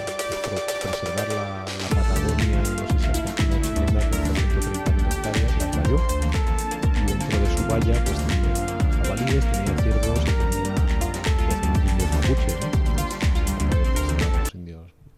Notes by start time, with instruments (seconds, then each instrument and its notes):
Already playing: ambient pad D2 D3 A3 G4, grand piano D5, supersaw synth D6
0.07 synth arpeggio sound G3, snare, open hi-hat, shaker
0.19 synth arpeggio sound G4, grand piano D5, supersaw synth D6, snare, open hi-hat, shaker
0.32 synth arpeggio sound G3, snare, closed hi-hat, shaker
0.44 synth arpeggio sound G4, grand piano D5, supersaw synth D6, kick, snare, closed hi-hat, shaker
0.56 synth arpeggio sound G3, snare, closed hi-hat, shaker
0.68 synth arpeggio sound G4, grand piano D5, supersaw synth D6, snare, closed hi-hat, open hi-hat, shaker
0.75 snare, closed hi-hat
0.81 synth arpeggio sound G3, snare, closed hi-hat, shaker
0.87 snare, closed hi-hat
0.93 synth arpeggio sound G4, grand piano D5, supersaw synth D6, kick, snare, closed hi-hat, shaker
1.06 synth arpeggio sound G3, snare, closed hi-hat, shaker
1.17 synth arpeggio sound G4, grand piano D5, supersaw synth D6, snare, closed hi-hat, open hi-hat, shaker
1.30 synth arpeggio sound G3, snare, closed hi-hat, shaker
1.67 snare
1.80 snare
1.91 ambient pad D3 F3 D4 A4, synth arpeggio sound F4, grand piano A4, supersaw synth A5, kick, closed hi-hat, crash, shaker
2.04 synth arpeggio sound A3, snare, closed hi-hat, high bongo, shaker
2.16 analog synth bass D2, synth arpeggio sound G4, closed hi-hat, open hi-hat, shaker
2.28 synth arpeggio sound A3, snare, closed hi-hat, high conga, low conga, shaker
2.40 grand piano F4, synth arpeggio sound F4, supersaw synth F5, kick, snare, clap, closed hi-hat, high bongo, shaker
2.53 analog synth bass D2, synth arpeggio sound A3, closed hi-hat, shaker
2.65 closed hi-hat, open hi-hat, high bongo, high conga, shaker
2.78 synth arpeggio sound A3, closed hi-hat, shaker
2.90 analog synth bass D2, synth arpeggio sound F4, kick, closed hi-hat, shaker
3.02 synth arpeggio sound A3, clap, closed hi-hat, high conga, shaker
3.14 synth arpeggio sound E4, closed hi-hat, open hi-hat, shaker
3.26 synth arpeggio sound A3, snare, closed hi-hat, high bongo, shaker
3.38 analog synth bass D2, synth arpeggio sound A3, grand piano E4, supersaw synth E5, kick, snare, clap, closed hi-hat, high conga, shaker
3.51 synth arpeggio sound E4, closed hi-hat, high bongo, shaker
3.63 synth arpeggio sound A3, closed hi-hat, open hi-hat, shaker
3.76 analog synth bass D2, synth arpeggio sound A3, closed hi-hat, high bongo, high conga, shaker
3.88 synth arpeggio sound A4, kick, closed hi-hat, shaker
4.00 synth arpeggio sound D4, clap, open hi-hat, shaker
4.12 analog synth bass D2, synth arpeggio sound A#4, open hi-hat, high bongo, shaker
4.25 synth arpeggio sound D4, snare, closed hi-hat, high conga, low conga, shaker
4.36 grand piano G4, synth arpeggio sound A4, supersaw synth G5, kick, snare, clap, closed hi-hat, shaker
4.50 analog synth bass D2, synth arpeggio sound D4, closed hi-hat, shaker
4.62 closed hi-hat, open hi-hat, high bongo, shaker
4.74 synth arpeggio sound D4, closed hi-hat, shaker
4.86 analog synth bass D2, synth arpeggio sound A4, kick, closed hi-hat, shaker
4.99 synth arpeggio sound D4, closed hi-hat, high bongo, high conga, shaker
5.11 synth arpeggio sound G4, closed hi-hat, open hi-hat, shaker
5.23 synth arpeggio sound D4, snare, closed hi-hat, high bongo, shaker
5.35 analog synth bass D2, synth arpeggio sound D4, kick, snare, clap, closed hi-hat, high conga, shaker
5.48 synth arpeggio sound G4, closed hi-hat, high bongo, shaker
5.60 synth arpeggio sound D4, closed hi-hat, open hi-hat, shaker
5.72 analog synth bass D2, synth arpeggio sound D4, closed hi-hat, high conga, shaker
5.84 ambient pad A#3 C4, synth arpeggio sound A#4, grand piano C5, supersaw synth C6, kick, closed hi-hat, high bongo, shaker
5.97 synth arpeggio sound A#3, snare, closed hi-hat, shaker
6.09 analog synth bass D2, synth arpeggio sound C5, closed hi-hat, open hi-hat, high bongo, shaker
6.22 synth arpeggio sound A#3, snare, closed hi-hat, high conga, low conga, shaker
6.34 grand piano A4, synth arpeggio sound A#4, supersaw synth A5, kick, snare, clap, closed hi-hat, shaker
6.47 analog synth bass D2, synth arpeggio sound A#3, closed hi-hat, shaker
6.58 closed hi-hat, open hi-hat, high conga, shaker
6.71 synth arpeggio sound A#3, closed hi-hat, high bongo, shaker
6.82 analog synth bass D2, synth arpeggio sound A#4, kick, closed hi-hat, shaker
6.95 synth arpeggio sound A#3, clap, closed hi-hat, high bongo, high conga, shaker
7.08 synth arpeggio sound A4, closed hi-hat, open hi-hat, shaker
7.20 synth arpeggio sound A#3, snare, closed hi-hat, high bongo, shaker
7.32 analog synth bass D2, grand piano F4, supersaw synth F5, kick, snare, clap, closed hi-hat, high conga, shaker
7.45 synth arpeggio sound A4, closed hi-hat, shaker
7.57 synth arpeggio sound A#3, closed hi-hat, open hi-hat, high bongo, shaker
7.70 analog synth bass D2, synth arpeggio sound A#3, closed hi-hat, high conga, shaker
7.81 synth arpeggio sound F4, kick, closed hi-hat, high bongo, shaker
7.94 synth arpeggio sound A#3, clap, open hi-hat, shaker
8.06 analog synth bass D2, synth arpeggio sound G4, open hi-hat, shaker
8.19 synth arpeggio sound A#3, snare, closed hi-hat, high conga, low conga, shaker
8.30 grand piano F4, synth arpeggio sound F4, supersaw synth F5, kick, snare, clap, closed hi-hat, shaker
8.43 analog synth bass D2, synth arpeggio sound A#3, closed hi-hat, high bongo, shaker
8.55 closed hi-hat, open hi-hat, shaker
8.68 synth arpeggio sound A#3, closed hi-hat, high bongo, shaker
8.80 analog synth bass D2, synth arpeggio sound D4, kick, closed hi-hat, shaker
8.92 synth arpeggio sound A#3, closed hi-hat, high bongo, high conga, shaker
9.04 synth arpeggio sound C4, closed hi-hat, open hi-hat, shaker
9.17 synth arpeggio sound A#3, snare, closed hi-hat, shaker
9.29 analog synth bass D2, synth arpeggio sound A#3, kick, snare, clap, closed hi-hat, high bongo, high conga, shaker
9.42 synth arpeggio sound A#3, closed hi-hat, shaker
9.54 synth arpeggio sound A#3, closed hi-hat, open hi-hat, high bongo, shaker
9.66 analog synth bass D2, synth arpeggio sound A#3, closed hi-hat, high conga, shaker
9.78 ambient pad A#3 D4 G4, synth arpeggio sound G4, grand piano D5, supersaw synth D6, kick, closed hi-hat, shaker
9.91 synth arpeggio sound G3, snare, closed hi-hat, high bongo, shaker
10.03 analog synth bass D2, synth arpeggio sound A4, closed hi-hat, open hi-hat, shaker
10.15 synth arpeggio sound G3, snare, closed hi-hat, high conga, low conga, shaker
10.27 synth arpeggio sound G4, grand piano A#4, supersaw synth A#5, kick, snare, clap, closed hi-hat, high bongo, shaker
10.40 analog synth bass D2, synth arpeggio sound G3, closed hi-hat, shaker
10.52 closed hi-hat, open hi-hat, high bongo, high conga, shaker
10.65 synth arpeggio sound G3, closed hi-hat, shaker
10.77 analog synth bass D2, synth arpeggio sound G4, kick, closed hi-hat, shaker
10.89 synth arpeggio sound G3, clap, closed hi-hat, high conga, shaker
11.01 synth arpeggio sound F4, closed hi-hat, open hi-hat, shaker
11.14 synth arpeggio sound G3, snare, closed hi-hat, high bongo, shaker
11.26 analog synth bass D2, synth arpeggio sound G3, grand piano A4, supersaw synth A5, kick, snare, clap, closed hi-hat, high conga, shaker
11.38 synth arpeggio sound F4, closed hi-hat, high bongo, shaker
11.50 synth arpeggio sound G3, closed hi-hat, open hi-hat, shaker
11.63 analog synth bass D2, synth arpeggio sound G3, closed hi-hat, high bongo, high conga, shaker
11.75 synth arpeggio sound G4, kick, closed hi-hat, shaker
11.87 synth arpeggio sound G3, clap, open hi-hat, shaker
12.00 analog synth bass D2, synth arpeggio sound A4, open hi-hat, high bongo, shaker
12.12 synth arpeggio sound G3, snare, closed hi-hat, high conga, low conga, shaker
12.24 synth arpeggio sound G4, grand piano C5, supersaw synth C6, kick, snare, clap, closed hi-hat, shaker
12.37 analog synth bass D2, synth arpeggio sound G3, closed hi-hat, shaker
12.49 closed hi-hat, open hi-hat, high bongo, shaker
12.61 synth arpeggio sound G3, closed hi-hat, shaker
12.73 analog synth bass D2, synth arpeggio sound G4, kick, closed hi-hat, shaker
12.85 synth arpeggio sound G3, closed hi-hat, high bongo, high conga, shaker
12.98 synth arpeggio sound F4, closed hi-hat, open hi-hat, shaker
13.10 synth arpeggio sound G3, snare, closed hi-hat, high bongo, shaker
13.22 analog synth bass D2, synth arpeggio sound G3, kick, snare, clap, closed hi-hat, high conga, shaker
13.35 synth arpeggio sound F4, closed hi-hat, high bongo, shaker
13.47 synth arpeggio sound G3, closed hi-hat, open hi-hat, shaker
13.60 analog synth bass D2, synth arpeggio sound G3, closed hi-hat, high conga, shaker
13.72 ambient pad D3 F4 A4, synth arpeggio sound A4, grand piano C5, supersaw synth C6, kick, closed hi-hat, high bongo, shaker
13.84 synth arpeggio sound C4, snare, closed hi-hat, shaker
13.96 analog synth bass D2, synth arpeggio sound A#4, closed hi-hat, open hi-hat, high bongo, shaker
14.09 synth arpeggio sound C4, snare, closed hi-hat, high conga, low conga, shaker
14.21 grand piano A4, synth arpeggio sound A4, supersaw synth A5, kick, snare, clap, closed hi-hat, high bongo, shaker
14.34 analog synth bass D2, synth arpeggio sound C4, closed hi-hat, shaker
14.45 snare, closed hi-hat, open hi-hat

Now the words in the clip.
pues por preservar la, la Patagonia, no sé si argentina o chilena, compró 130.000 hectáreas, las valló y dentro de su valla pues tenía jabalíes, tenía ciervos y tenía a 12.000 indios mapuches, ¿no? Entonces no se trata de preservar a los indios,